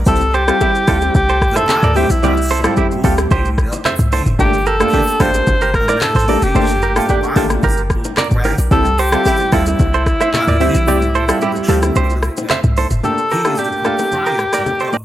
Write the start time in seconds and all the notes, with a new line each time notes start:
0.06 C2 G3 C4 E4 G4 A4, kick, low conga, shaker
0.21 shaker
0.34 G4 A4 C5, shaker
0.47 G3 C4 E4 F4 G4 A4, cross-stick, shaker
0.61 E4 G4, kick, high bongo, shaker
0.75 shaker
0.87 D2 G3 C4 E4 F4 G4 A4, kick, cross-stick, open hi-hat, shaker
1.01 high bongo, shaker
1.15 C2 G4, kick, low bongo, low conga, shaker
1.29 A4 C5, shaker
1.42 kick, cross-stick, shaker
1.56 A4 C5 E5, cross-stick, low bongo, shaker
1.69 clap, high bongo, low conga, shaker
1.83 D2 A#4 D5, mid tom, shaker
1.96 G3 C4 E4 G4 C5 E5, open hi-hat, low bongo, shaker
2.10 A#1 E4, shaker
2.23 C2 G3 C4 E4 G4 D5, low conga, shaker
2.37 shaker
2.50 A4 C5, high bongo, shaker
2.64 G3 C4 E4 F4 G4 A4, cross-stick, shaker
2.77 E4 G4, kick, high bongo, shaker
2.91 shaker
3.03 D2 G3 C4 E4 F4 G4 A4, kick, open hi-hat, shaker
3.18 cross-stick, high bongo, shaker
3.31 C2 G4 C5, kick, low bongo, low conga, shaker
3.45 shaker
3.58 kick, cross-stick, shaker
3.72 low bongo, shaker
3.85 C5 E5, cross-stick, clap, high bongo, low conga, shaker
3.99 C2, mid tom, shaker
4.12 A4 C5, open hi-hat, low bongo, shaker
4.26 F1, mid tom, shaker
4.39 G1 A3 A#3 D4 G4, kick, low conga, shaker
4.53 shaker
4.66 G4 A4 A#4, shaker
4.80 A3 A#3 D4 F4 G4 A4, cross-stick, shaker
4.93 D4 G4, kick, high bongo, shaker
5.07 shaker
5.20 A1 A3 A#3 D4 F4 G4 A4 C5, kick, cross-stick, open hi-hat, shaker
5.34 high bongo, shaker
5.47 G1, kick, low bongo, low conga, shaker
5.61 G4 A#4, shaker
5.74 A#4, kick, cross-stick, shaker
5.88 A#4 D5, cross-stick, low bongo, shaker
6.01 A4, clap, high bongo, low conga, shaker
6.15 A1 A4 C5, mid tom, shaker
6.28 A3 A#3 D4 G4 A#4 D5, open hi-hat, low bongo, shaker
6.42 F1 G4, shaker
6.55 G1 A3 A#3 D4 G4 A4 C5, low conga, shaker
6.69 shaker
6.82 G4 A#4, shaker
6.96 A3 A#3 D4 F4 G4 A4, cross-stick, shaker
7.09 D4 G4, kick, high bongo, shaker
7.23 shaker
7.35 A1 A3 A#3 D4 F4 G4 A4, kick, open hi-hat, shaker
7.50 cross-stick, high bongo, shaker
7.63 G1 G4 A#4, kick, low bongo, low conga, shaker
7.77 shaker
7.90 kick, cross-stick, shaker
8.04 low bongo, shaker
8.17 A#4 D5, cross-stick, clap, high bongo, low conga, shaker
8.31 G1, mid tom, shaker
8.44 G4 A#4, open hi-hat, low bongo, shaker
8.58 A#1, shaker
8.71 C2 G3 C4 E4 G4 A4, kick, low conga, shaker
8.85 shaker
8.98 G4 A4 C5, shaker
9.12 G3 C4 E4 F4 G4 A4, cross-stick, shaker
9.25 E4 G4, kick, high bongo, shaker
9.40 shaker
9.52 D2 G3 C4 E4 F4 G4 A4, kick, cross-stick, open hi-hat, shaker
9.66 E4, high bongo, shaker
9.79 C2, kick, low bongo, low conga, shaker
9.94 A4 C5, shaker
10.06 kick, cross-stick, shaker
10.21 C5 E5, cross-stick, low bongo, shaker
10.34 clap, high bongo, low conga, shaker
10.48 D2 A#4 D5, mid tom, shaker
10.60 G3 C4 E4 G4 C5 E5, open hi-hat, low bongo, shaker
10.74 A#1, shaker
10.87 C2 G3 C4 E4 G4 D5, low conga, shaker
11.02 shaker
11.15 A4 C5, shaker
11.28 G3 C4 E4 F4 G4 A4, cross-stick, shaker
11.41 E4 G4, high bongo, shaker
11.56 shaker
11.68 D2 G3 C4 E4 F4 G4 A4, open hi-hat, shaker
11.82 cross-stick, high bongo, low bongo, shaker
11.95 C2 G4 C5, low bongo, low conga, shaker
12.10 shaker
12.23 cross-stick, shaker
12.37 low bongo, shaker
12.50 C5 E5, cross-stick, clap, high bongo, low conga, shaker
12.63 C2, mid tom, shaker
12.77 A4 C5, open hi-hat, low bongo, shaker
12.91 F1, mid tom, shaker
13.03 A3 A#3 D4 G4 A4, low conga, shaker
13.18 shaker
13.31 G4 A#4, high bongo, shaker
13.44 A3 A#3 D4 F4 G4 A4, cross-stick, shaker
13.57 D4 G4, high bongo, shaker
13.72 shaker
13.85 A3 A#3 D4 F4 G4 A4, cross-stick, shaker
13.99 high bongo, low bongo, shaker
14.12 low conga, shaker
14.26 G4 A#4, shaker
14.39 cross-stick, shaker
14.53 A#4 D5, cross-stick, low bongo, shaker
14.66 high bongo, low conga, shaker
14.80 A4 C5, shaker
14.92 A3 A#3 D4 G4 D5, low bongo, shaker